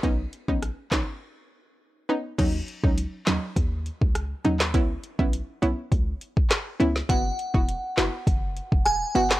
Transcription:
<<
  \new Staff \with { instrumentName = "Synth bell" } { \time 4/4 \key dis \phrygian \tempo 4 = 102 r1 | r1 | r1 | fis''2. gis''8 fis''8 | }
  \new Staff \with { instrumentName = "Synth pluck" } { \time 4/4 \key dis \phrygian <b cis' dis'>16 r8 <b cis' dis'>16 r8 <b cis' dis'>16 r4. r16 <b cis' dis'>16 r16 | <fis cis' dis'>16 r8 <fis cis' dis'>16 r8 <fis cis' dis'>16 r4. r16 <fis cis' dis'>16 r16 | <b cis' e'>16 r8 <b cis' e'>16 r8 <b cis' e'>16 r4. r16 <b cis' e'>16 r16 | <b e' fis'>16 r8 <b e' fis'>16 r8 <b e' fis'>16 r4. r16 <b e' fis'>16 r16 | }
  \new Staff \with { instrumentName = "808-style bass" } { \clef bass \time 4/4 \key dis \phrygian b,,8 r16 ais,,8 r16 ais,,16 r2 r16 | dis,8 r16 cis,8 r16 dis,16 r16 dis,8. cis,8. dis,8 | cis,8 r16 b,,8 r16 b,,16 r16 cis,8 r4 cis,8 | fis,,8 r16 e,,8 r16 fis,,16 r16 fis,,8. e,,8. fis,,8 | }
  \new DrumStaff \with { instrumentName = "Drums" } \drummode { \time 4/4 <hh bd>8 hh16 bd16 <hh ss>8 <hc hh bd sn>8 r4 r4 | <cymc hh bd>8 hh16 bd16 hh8 <hc hh sn>8 <hh bd>8 hh16 bd16 <hh ss>8 hh16 <hc sn>16 | <hh bd>8 hh16 bd16 hh8 hh8 <hh bd>8 hh16 bd16 <hc hh ss sn>8 hh16 sn16 | <hh bd>8 hh16 bd16 hh8 <hc hh sn>8 <hh bd>8 hh16 bd16 <hh ss>8 hh16 <hc sn>16 | }
>>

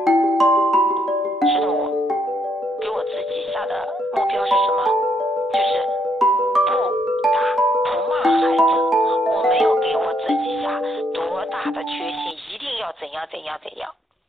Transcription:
\new Staff \with { instrumentName = "Celesta" } { \time 3/4 \key g \major \tempo 4 = 88 << { g''8 c'''8 b''4 fis''4 | g''2~ g''8 r8 | g''8 b''8 a''4 g''4 | b''8 d'''4 a''8 b''4 |
g''8 b''8 a''8. fis''16 g''4 | g''2 r4 | } \\ { e'16 g'16 d''16 g'16 fis'16 g'16 d''16 g'16 d'16 a'16 d''16 a'16 | g'16 b'16 d''16 b'16 a'16 b'16 d''16 b'16 d''16 b'16 d''16 b'16 | g'16 b'16 d''16 b'16 a'16 b'16 d''16 b'16 d''16 b'16 d''16 b'16 | g'16 b'16 d''16 b'16 a'16 b'16 d''16 b'16 d''16 b'16 d''16 b'16 |
e'16 b'16 e''16 b'16 a'16 b'16 e''16 b'16 a'16 c''16 e''16 c''16 | d'16 b'16 d''16 b'16 a'16 b'16 d''16 g''16 d'16 a''16 fis''16 a''16 | } >> }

